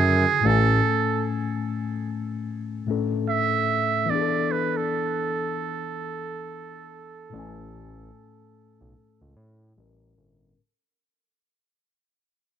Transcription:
0.00 0.25 F#2 loud
0.00 0.39 C#3 medium
0.00 0.38 D3 medium
0.00 0.41 E4 medium
0.00 0.42 F#4 medium
0.00 0.48 G#4 medium
0.40 2.81 A2 medium
0.40 2.83 A3 medium
0.45 0.81 A1 medium
0.45 2.84 C#4 medium
0.45 1.26 A4 medium
0.49 2.86 G#5 medium
2.87 4.08 A2 medium
2.87 4.09 A3 medium
2.87 4.10 C#4 medium
2.91 4.11 A4 medium
3.29 4.11 E5 loud
4.06 7.27 E3 medium
4.06 7.29 B3 medium
4.10 7.31 D4 medium
4.10 4.53 D5 medium
4.15 4.20 G#4 medium
4.21 7.35 A4 medium
4.51 4.78 B4 medium
4.77 9.77 A4 medium
7.30 9.71 A2 medium
7.30 9.72 A3 medium
7.34 8.10 A1 loud
7.34 9.74 C#4 medium
7.39 9.75 G#5 medium
8.81 8.94 B1 medium
9.21 9.35 C#2 medium
9.37 9.73 A2 loud
9.75 10.14 A1 loud
9.75 10.57 A2 medium
9.75 10.58 G3 medium
9.75 10.59 C#4 medium
9.80 10.59 A#4 medium
10.18 10.54 G1 medium

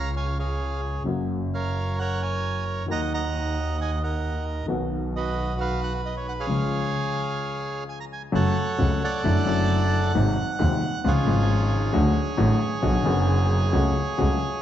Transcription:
0.00 0.97 C#2 medium
0.00 0.97 C#3 medium
0.00 0.97 F3 medium
0.00 0.97 G#3 soft
0.00 0.98 F4 medium
0.00 0.15 C#5 medium
0.00 0.15 F5 medium
0.00 0.11 A#5 medium
0.16 0.38 C#5 medium
0.16 0.38 F5 medium
0.16 0.26 G#5 medium
0.39 1.03 G#4 medium
0.39 1.03 C#5 soft
0.39 0.81 F5 medium
1.04 2.80 F#1 medium
1.04 2.80 F#2 medium
1.04 2.79 C#3 medium
1.04 2.80 F#3 medium
1.04 2.81 A#3 soft
1.08 2.81 F#4 medium
1.54 1.99 A#4 medium
1.54 1.99 C#5 medium
1.54 1.96 F5 medium
1.99 2.87 A#4 medium
1.99 2.22 C#5 medium
1.99 2.22 F#5 medium
2.22 2.87 C#5 medium
2.22 2.64 G#5 medium
2.86 4.60 D#2 medium
2.86 4.61 D#2 medium
2.86 4.60 D#3 medium
2.86 4.60 F#3 soft
2.86 4.60 A#3 medium
2.86 4.61 F#4 medium
2.91 3.13 D#5 medium
2.91 3.13 F#5 medium
2.91 3.01 A#5 loud
3.14 3.80 D#5 medium
3.14 3.99 F#5 medium
3.14 3.77 A#5 medium
3.81 4.02 D#5 medium
3.81 3.91 G#5 medium
4.03 4.66 A#4 medium
4.03 4.66 D#5 medium
4.03 4.45 F#5 medium
4.66 6.39 B1 medium
4.66 6.40 B1 medium
4.66 6.39 B2 medium
4.66 6.38 D#3 medium
4.66 6.39 F#3 medium
4.66 6.40 B3 soft
4.66 6.40 F#4 medium
5.16 6.01 F#4 medium
5.16 5.60 B4 medium
5.16 5.57 D#5 medium
5.61 6.46 B4 medium
5.61 5.81 F5 loud
5.83 5.93 F#5 medium
6.06 6.15 D#5 medium
6.17 6.27 C#5 medium
6.29 6.33 F#5 medium
6.40 7.83 G#4 medium
6.40 7.84 C#5 medium
6.40 7.84 F5 medium
6.47 8.24 C#2 medium
6.47 8.24 C#3 medium
6.47 8.23 F3 medium
6.47 8.24 G#3 medium
6.47 8.24 F4 medium
7.89 7.99 G#5 medium
8.00 8.05 A#5 medium
8.13 8.22 G#5 medium
8.32 8.53 F#1 medium
8.32 8.52 F#2 medium
8.32 8.52 C#3 medium
8.32 8.52 F#3 medium
8.32 8.52 A3 medium
8.32 8.52 F#4 medium
8.32 9.02 A4 medium
8.32 9.22 C#5 medium
8.32 9.03 F#5 loud
8.78 8.98 C#2 medium
8.78 8.98 C#3 medium
8.78 8.98 F#3 medium
8.78 8.98 A3 medium
8.78 8.98 F#4 medium
9.04 10.12 A4 medium
9.04 10.12 D5 medium
9.04 11.12 F#5 loud
9.24 9.43 F#1 medium
9.24 9.44 F#2 medium
9.24 9.43 D3 medium
9.24 9.44 F#3 medium
9.24 9.44 A3 medium
9.24 9.44 E4 medium
9.45 10.11 F#1 medium
9.45 10.11 F#2 medium
9.45 10.10 D3 medium
9.45 10.11 F#3 medium
9.45 10.12 A3 medium
9.49 10.12 E4 medium
10.14 10.34 G#1 loud
10.14 10.34 G#1 medium
10.14 10.34 G#2 medium
10.14 10.34 C3 medium
10.14 10.34 F#3 medium
10.14 10.34 G#3 medium
10.14 10.34 D#4 medium
10.59 10.78 D#1 medium
10.59 10.78 D#2 medium
10.59 10.79 D#2 medium
10.59 10.78 C3 medium
10.59 10.78 F#3 medium
10.59 10.79 G#3 medium
10.59 10.79 D#4 medium
11.04 11.23 C#2 medium
11.04 11.24 C#2 medium
11.04 11.23 C#3 medium
11.04 11.24 F3 medium
11.04 11.24 G#3 medium
11.04 11.24 F4 medium
11.04 11.92 F4 medium
11.04 14.61 G#4 medium
11.04 14.61 C#5 loud
11.24 11.91 G#1 medium
11.24 11.91 G#1 loud
11.24 11.91 G#2 medium
11.24 11.90 C#3 medium
11.24 11.90 F3 medium
11.24 11.91 G#3 medium
11.28 11.92 F4 medium
11.93 12.13 D2 medium
11.93 12.13 D2 loud
11.93 12.13 D3 medium
11.93 12.13 F#3 medium
11.93 12.13 A3 medium
11.93 12.13 F#4 medium
12.37 12.57 A1 medium
12.37 12.58 A1 loud
12.37 12.57 A2 medium
12.37 12.57 D3 medium
12.37 12.57 F#3 medium
12.37 12.57 A3 medium
12.37 12.58 F#4 medium
12.82 13.02 B1 medium
12.82 13.03 B1 medium
12.82 13.02 B2 medium
12.82 13.02 D3 medium
12.82 13.02 F#3 medium
12.82 13.02 B3 medium
12.82 13.02 F#4 medium
13.03 13.70 F#1 loud
13.03 13.71 F#1 loud
13.03 13.70 F#2 medium
13.03 13.69 D3 medium
13.03 13.70 F#3 medium
13.03 13.70 B3 medium
13.07 13.71 F#4 medium
13.73 13.92 C#2 medium
13.73 13.93 C#2 medium
13.73 13.92 C#3 medium
13.73 13.92 F#3 medium
13.73 13.92 A3 medium
13.73 13.93 F#4 medium
14.18 14.38 C#2 medium
14.18 14.39 C#2 medium
14.18 14.38 C#3 medium
14.18 14.38 F#3 medium
14.18 14.38 A3 medium
14.18 14.38 F#4 medium

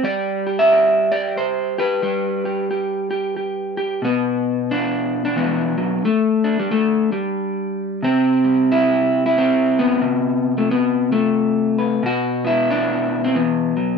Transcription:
0.04 2.01 G3 medium
0.04 0.71 D5 loud
0.47 1.12 G4 medium
0.59 1.79 E5 loud
0.72 1.11 D5 medium
1.12 1.77 G4 medium
1.12 1.37 D5 loud
1.37 1.79 C5 loud
1.78 2.01 G4 medium
1.78 4.04 B4 medium
2.02 4.03 G3 medium
2.02 2.44 G4 medium
2.45 2.69 G4 soft
2.71 3.09 G4 medium
3.11 3.35 G4 medium
3.37 3.76 G4 soft
3.77 4.00 G4 medium
4.02 6.00 B2 medium
4.02 5.35 B3 loud
4.71 5.24 D4 loud
5.25 6.04 D4 medium
5.36 5.77 E3 medium
5.36 6.03 B3 medium
5.78 6.03 F#3 medium
6.05 6.59 A3 loud
6.44 8.00 D4 medium
6.59 6.71 G3 medium
6.71 7.12 A3 medium
7.12 8.04 G3 medium
8.03 10.00 C3 medium
8.03 9.37 C4 loud
8.44 9.78 G3 medium
8.72 9.25 E4 loud
9.26 10.04 E4 medium
9.38 10.04 C4 loud
9.79 10.57 B3 loud
10.02 11.99 C3 medium
10.58 10.70 A3 medium
10.71 11.12 B3 medium
11.12 12.03 A3 medium
11.78 13.27 B4 soft
12.03 13.97 B2 medium
12.03 12.46 F#4 loud
12.45 13.34 B3 medium
12.45 13.37 E4 loud
12.71 13.24 D4 loud
13.24 13.36 C4 medium
13.35 13.76 E3 medium
13.35 13.97 B3 medium
13.77 13.97 F#3 medium

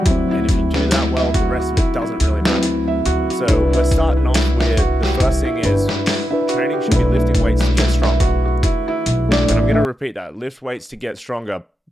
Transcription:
0.02 1.74 D2 medium
0.02 2.37 F#3 medium
0.02 2.39 E4 medium
0.02 kick loud
0.02 closed hi-hat medium
0.06 0.30 E4 medium
0.11 2.41 C4 medium
0.31 0.48 E4 medium
0.49 0.63 E4 medium
0.49 kick medium
0.49 closed hi-hat medium
0.74 0.90 B4 medium
0.74 snare medium
0.91 1.14 E4 medium
0.91 snare loud
0.91 closed hi-hat medium
1.17 1.33 E5 medium
1.17 snare soft
1.34 1.57 F#4 loud
1.34 kick medium
1.34 closed hi-hat medium
1.59 1.76 F#4 medium
1.77 2.00 E4 medium
1.77 kick loud
1.77 closed hi-hat medium
2.02 2.18 E4 medium
2.20 3.03 D2 medium
2.20 2.34 E4 medium
2.20 closed hi-hat medium
2.41 3.43 F#3 medium
2.41 3.45 E4 medium
2.41 2.61 B4 medium
2.45 3.47 C4 medium
2.45 snare loud
2.63 2.85 E4 medium
2.63 closed hi-hat medium
2.88 3.04 E5 medium
3.05 3.27 D2 medium
3.05 3.28 F#4 loud
3.05 closed hi-hat medium
3.30 3.47 F#4 medium
3.30 closed hi-hat soft
3.48 5.17 C2 loud
3.48 5.58 D4 medium
3.48 3.72 E4 medium
3.48 5.60 E4 medium
3.48 kick loud
3.48 closed hi-hat medium
3.53 5.61 B4 medium
3.73 3.91 E4 medium
3.73 closed hi-hat soft
3.92 4.06 E4 medium
3.92 kick medium
3.92 closed hi-hat medium
4.17 4.33 B4 medium
4.34 4.57 E4 medium
4.34 snare loud
4.34 closed hi-hat medium
4.60 4.76 E5 medium
4.60 snare medium
4.77 5.00 F#4 medium
4.77 kick medium
4.77 closed hi-hat medium
5.02 5.19 G4 medium
5.02 snare soft
5.20 5.42 C2 medium
5.20 5.44 E4 medium
5.20 kick loud
5.20 closed hi-hat medium
5.45 5.62 E4 medium
5.63 5.85 G1 medium
5.63 6.24 D4 medium
5.63 5.77 E4 medium
5.63 6.25 E4 medium
5.63 6.26 B4 medium
5.63 closed hi-hat medium
5.88 6.04 B4 medium
5.88 snare soft
6.06 6.28 E4 medium
6.06 snare loud
6.06 open hi-hat medium
6.30 6.87 D4 medium
6.30 6.88 E4 medium
6.30 6.89 B4 medium
6.30 6.47 E5 medium
6.49 6.71 F#4 loud
6.49 closed hi-hat medium
6.73 6.90 G4 medium
6.88 9.23 A3 medium
6.88 7.15 E4 medium
6.88 kick loud
6.88 closed hi-hat medium
6.92 8.60 B1 loud
6.92 9.25 D4 medium
6.96 9.27 B4 medium
7.16 7.33 E4 medium
7.35 7.49 E4 medium
7.35 kick medium
7.35 closed hi-hat medium
7.59 7.76 B4 medium
7.59 snare soft
7.77 8.00 E4 medium
7.77 snare loud
7.77 closed hi-hat medium
8.02 8.18 E5 medium
8.02 snare soft
8.20 8.42 F#4 loud
8.20 kick medium
8.20 closed hi-hat medium
8.45 8.61 F#4 medium
8.63 8.86 E4 medium
8.63 kick loud
8.63 closed hi-hat medium
8.88 9.05 E4 loud
9.06 9.49 B1 medium
9.06 9.28 E4 medium
9.06 closed hi-hat medium
9.29 9.66 A3 medium
9.29 9.68 D4 medium
9.29 9.47 E4 medium
9.29 snare loud
9.33 9.69 D5 loud
9.48 9.85 A1 medium
9.48 9.72 E4 medium
9.48 closed hi-hat medium
9.71 9.85 E3 loud
9.71 9.85 A3 medium
9.71 9.85 D4 medium
9.75 9.85 E5 medium

